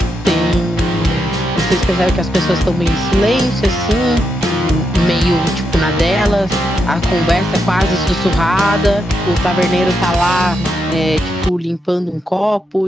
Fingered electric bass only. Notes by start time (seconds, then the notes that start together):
0.00 A#1
0.26 D#2
0.53 A#1
0.79 G#1
1.05 C2
1.57 A#1
1.83 C2
2.08 C2
2.35 D#2
2.61 C2
2.87 C2
3.13 A#1
3.39 C2
3.65 F2
3.91 D#2
4.17 C2
4.42 F2
4.69 C2
4.95 D#2
5.22 C2
5.46 C2
5.73 D#2
5.99 A#1
6.26 A#1
6.50 C2
6.77 A#1
7.04 A#1
7.30 G#1
7.54 A#1
7.81 D#2
8.07 C2
8.33 A#1
8.58 D#2
8.85 A#1
9.11 G#1
9.37 C2
9.87 A#1
10.14 C2
10.39 C2
10.65 D#2
10.92 C2
11.17 F#2
11.43 C2